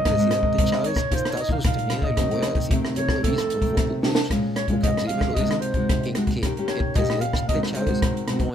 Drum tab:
HH |x-x-x-x-xxx-xxx-|xxxxx-x-xxxxx---|x-xxxxx-xxxxxxxx|xxx-xxx-x-xxxxxx|
SD |r-r--r-r-r--r-r-|r-r--r-r-r--r-oo|r-r--r-r-r--r-r-|r-r--r-r-r--r-r-|
BD |o--oo--oo--oo--o|o--oo--oo--oo---|o--oo--oo--oo--o|o--oo--oo--oo--o|